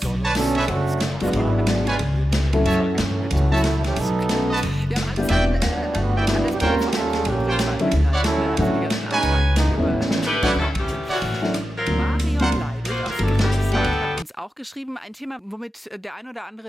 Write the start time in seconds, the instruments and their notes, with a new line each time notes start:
0.02 upright bass B1, ride
0.23 trumpet section D4 B4 C#5 A5
0.35 upright piano D3 A3 B3 C#4 F#4, trombone section F#3 C#4 D4 A4, snare, hi-hat pedal, ride
0.55 trumpet section D4 B4 C#5 E5, ride
0.68 upright bass F#1, trombone section D3 A3 C#4 F#4, ride
1.00 snare, hi-hat pedal, ride
1.20 upright bass F#1, upright piano F#3 G#3 B3 D4 F#4, trombone section G#3 B3 D4 F4, ride
1.33 upright bass G#1, trombone section G#3 B3 D4 E4, ride
1.67 upright piano F#3 G#3 B3 D4 F#4, trombone section F#3 G#3 B3 D4, snare, hi-hat pedal, ride
1.87 trumpet section F4 B4 C#5 G#5, ride
1.99 upright bass C#2, ride
2.32 snare, hi-hat pedal, ride
2.53 upright piano F#3 A3 C#4 E4 A4, ride
2.65 upright bass F#2, trumpet section F#4 C#5 E5 A5, ride
2.93 trombone section B3
2.98 upright bass G2, trombone section E3 F#3 A3 C#4, snare, hi-hat pedal, ride
3.31 upright bass C#2, trombone section E3 A3 C#4 F#4, ride
3.52 upright piano F#3 A3 C#4 E4 F#4, trombone section F#3 A3 C#4 E4, trumpet section F#4 C#5 E5 A5
3.64 snare, hi-hat pedal, ride
3.84 trombone section E3 A3 C#4 G4, snare, ride
3.96 upright bass B1, trombone section F#3 B3 D#4 A4, ride
4.29 upright piano A3 B3 C#4 D#4 F#4, snare, hi-hat pedal, ride
4.50 trumpet section F#4 B4 D#5 A5
4.63 upright bass F#1, ride
4.96 snare, hi-hat pedal, ride
5.16 upright piano G3 B3 D4 E4 G4, ride
5.28 upright bass E1, upright piano G3 B3 D4 E4 F#4, trumpet section F#4 D5 E5 G5, ride
5.58 trombone section C#4
5.62 upright bass D#2, trombone section F#3 G3 B3 D4, snare, hi-hat pedal, ride
5.94 upright bass G1, trombone section D3 G3 B3 F#4, ride
6.16 trombone section G3 B3 D4 E4, trumpet section F#4 D5 E5 G5
6.27 upright piano G3 B3 D4 E4 F#4, snare, hi-hat pedal, ride
6.48 trombone section D3 F#3 B3 G4, muted upright bass stroke, ride
6.60 upright bass D#2, trombone section G3 C#4 F4 A#4, upright piano G3 A#3 C4 C#4 F4, trumpet section F4 C5 C#5 G5, ride
6.80 snare
6.88 trombone section G4
6.92 trombone section G3 C#4 F4 A4, snare, hi-hat pedal, ride
7.13 snare, ride
7.25 upright bass A#1, trombone section F3 A#3 C#4 G4, ride
7.47 trumpet section F4 C5 C#5 G5
7.59 snare, hi-hat pedal, ride
7.79 upright piano D3 F#3 A3 C#4 E4, muted upright bass stroke, ride
7.91 upright bass D2, ride
8.13 trumpet section E4 C#5 D5 F#5
8.24 trombone section F#3 C#4 E4 A4, snare, hi-hat pedal, ride
8.57 upright bass A2, upright piano D3 F#3 A3 C#4 E4, trombone section E3 A3 C#4 F#4, ride
8.90 snare, hi-hat pedal, ride
9.09 trombone section G#3 B3 C#4 D#4, trumpet section F#4 B4 C#5 G#5, ride
9.23 upright bass C#2, ride
9.55 trombone section E3 G#3 B3 D#4, snare, hi-hat pedal, ride
9.68 upright bass G#2
9.75 upright bass E2, trombone section E3 G3 A3 C#4, upright piano G3 A3 B3 C#4 E4
9.90 upright bass A1
10.01 snare
10.11 snare
10.22 saxophone section A3 E4 G4 B4, snare, hi-hat pedal
10.43 upright piano F#3 A3 C#4 D4 F#4, trumpet section E4 C#5 D5 F#5, kick, crash
10.56 upright bass D2, saxophone section F#3 C#4 E4 A4
10.75 saxophone section E3 A3 C#4 G4, kick, ride
10.88 hi-hat pedal
11.09 saxophone section A3 F#4, trumpet section E4 C#5 D5 F#5, muted upright bass stroke
11.13 saxophone section E3 C#4
11.22 upright bass A1, ride
11.33 snare
11.42 upright piano F#3 A3 C#4 D4 E4, snare
11.54 cross-stick, hi-hat pedal, ride
11.77 saxophone section F#3 C4 F4 A#4
11.86 upright bass D2, upright piano F#3 A#3 C4 D4 F4, ride
12.19 hi-hat pedal, ride
12.39 upright piano F#3 A#3 C4 D4 F4, trumpet section D4 A#4 C5 F#5, ride
12.52 upright bass A#1, ride
12.85 saxophone section A#3 F4 F#4 C5, cross-stick, hi-hat pedal, ride
13.06 saxophone section F#3 C4, muted upright bass stroke, snare, ride
13.10 saxophone section F4 A#4
13.19 upright bass G1, saxophone section F#3 B3 D4, upright piano G3 A3 B3 D4 F#4, ride
13.23 saxophone section A4
13.39 saxophone section D3 A3 B3 G4, snare, ride
13.51 hi-hat pedal
13.72 saxophone section F#3 B3 D4 A4, upright piano G3 A3 B3 D4 F#4, trumpet section A4 B4 F#5 G5, ride
13.84 upright bass D2, ride
14.17 cross-stick, hi-hat pedal, ride